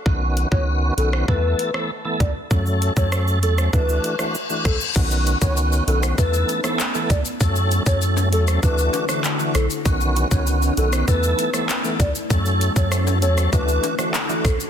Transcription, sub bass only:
X:1
M:4/4
L:1/16
Q:1/4=98
K:Bdor
V:1 name="Sub bass" clef=bass
B,,,3 C,,3 B,,,2 E,,2 z4 C,, z | F,,3 F,,3 E,,2 D,,2 z4 B,,, z | B,,,3 C,,3 B,,,2 E,,2 z4 C,, z | F,,3 F,,3 E,,2 D,,2 z4 B,,, z |
B,,,3 C,,3 B,,,2 E,,2 z4 C,, z | F,,3 F,,3 E,,2 D,,2 z4 B,,, z |]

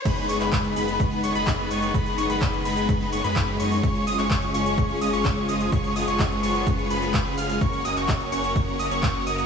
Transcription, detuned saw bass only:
X:1
M:4/4
L:1/16
Q:1/4=127
K:G#dor
V:1 name="Detuned saw bass" clef=bass
F,,,2 F,,, F,,,3 F,,,4 F,,, F,,,3 F,,,2 | F,,,2 F,,, F,,,3 F,,,4 F,,, F,,3 F,,2 | F,,,2 F,,, F,,,3 F,,,4 F,,, F,,,3 F,,,2 | F,,,2 F,,, F,,,3 F,,,4 F,,,4 F,,,2 |
F,,,2 F,,, F,,,3 F,,,4 F,,, F,,,3 F,,,2 |]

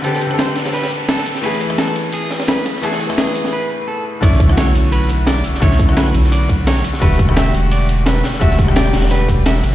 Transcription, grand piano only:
X:1
M:4/4
L:1/16
Q:1/4=172
K:Bm
V:1 name="Grand piano"
[D,B,=CG]3 [D,CA]12- [D,CA] | [E,A,B,^G]3 [E,A,B,]12- [E,A,B,] | [E,A,B,^G]3 [E,A,B,]4- [E,A,B,] z8 | [D,A,CE]3 [D,A,F]12- [D,A,F] |
[D,A,CE]3 [D,A,F]12- [D,A,F] | [D,G,A,F]3 [D,G,A,G]12- [D,G,A,G] | [D,G,A,F]3 [D,G,A,G]12- [D,G,A,G] |]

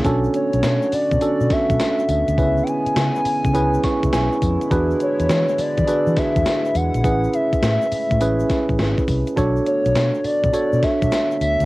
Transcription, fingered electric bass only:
X:1
M:4/4
L:1/16
Q:"Swing 16ths" 1/4=103
K:Bdor
V:1 name="Fingered electric bass" clef=bass
B,,,2 z B,,, B,, z2 B,, z B,, z B,,, z2 D,, D,, | C,,2 z2 C, z2 C, C,,2 z C,, B,,, z ^E,, z | E,,2 z E,, E, z2 E, z E, z E,, z2 E,, ^A,,, | A,,,2 z2 A,, z2 A,, A,,,2 z A,,, G,,, z =C,, z |
B,,,2 z B,,, B,, z2 B,, z B,, z B,,, z2 D,, D,, |]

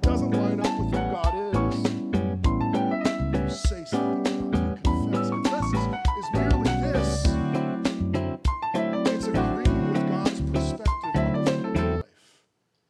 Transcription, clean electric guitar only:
X:1
M:4/4
L:1/8
Q:1/4=100
K:Amix
V:1 name="Clean electric guitar"
z [A,,G,B,C] z [A,,G,B,C] z [A,,G,B,C] z [A,,G,B,C] | z [A,,G,B,C] z [A,,G,B,C] z [A,,G,B,C] z [A,,G,B,C] | z [A,,G,B,C] z [A,,G,B,C] z [A,,G,B,C] z [A,,G,B,C] | z [D,F,=CE] z [D,F,CE] z [D,F,CE] z [D,F,CE] |
z [D,F,=CE] z [D,F,CE] z [D,F,CE] z [D,F,CE] |]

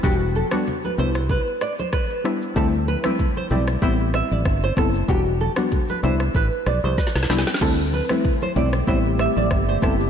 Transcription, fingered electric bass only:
X:1
M:4/4
L:1/16
Q:"Swing 16ths" 1/4=95
K:Dmix
V:1 name="Fingered electric bass" clef=bass
E,,,3 z3 C,,3 z6 z | D,,3 z3 B,,,2 A,,,3 A,,, G,,,2 F,,,2 | E,,,3 z3 C,,2 A,,, z B,,, C,, z C,, C,, z | D,,3 z3 B,,,2 A,,,3 A,,, G,,,2 F,,,2 |]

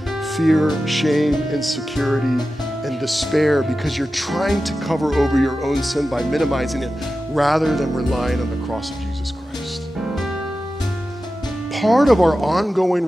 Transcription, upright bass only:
X:1
M:4/4
L:1/8
Q:"Swing" 1/4=95
K:F
V:1 name="Upright bass" clef=bass
_A,,2 B,,2 C,2 B,,2 | A,,2 G,,2 E,,2 _E,,2 | D,,2 C,,2 C,,2 A,,,2 | G,,,2 D,,2 _D,, z _E,, z |
F,,2 G,,2 A,,2 D,,2 |]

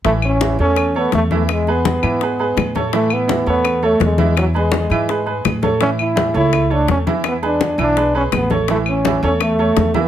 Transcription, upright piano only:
X:1
M:4/4
L:1/8
Q:1/4=167
K:A
V:1 name="Upright piano"
[E,Ee]2 [E,Ee] [A,Ac]2 [A,Ac]2 [E,Ee]- | [E,Ee] [G,GB]2 [E,Ee] [G,GB] [G,GB]2 [A,Ac] | [E,Ee]2 [E,Ee] [A,Ac]2 [A,Ac]2 [E,Ee]- | [E,Ee] [G,GB]2 [E,Ee] [G,GB] [G,GB]2 [A,Ac] |
[E,Ee]2 [E,Ee] [A,Ac]2 [A,Ac]2 [E,Ee]- | [E,Ee] [G,GB]2 [E,Ee] [G,GB] [G,GB]2 [A,Ac] | [E,Ee]2 [E,Ee] [A,Ac]2 [A,Ac]2 [E,Ee] |]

